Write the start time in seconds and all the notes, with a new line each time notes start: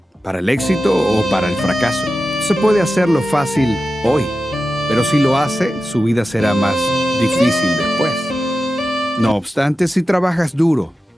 0.57 C2 C5
1.08 G2
1.57 C3 D#5
2.06 D#3 D5
2.56 G3 C5
3.07 A#4
3.56 D2 A4
4.04 A2 C5
4.52 D3 D5
4.98 F3
5.46 A3
6.40 F2 C5
6.87 C3
7.32 F3 D#5
7.80 A3 D5
8.24 D5
8.30 C4 C5
8.78 D5
9.21 D5
9.26 C2 C5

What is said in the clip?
¿Para el éxito o para el fracaso? Se puede hacerlo fácil hoy, pero si lo hace, su vida será más difícil después. No obstante, si trabajas duro,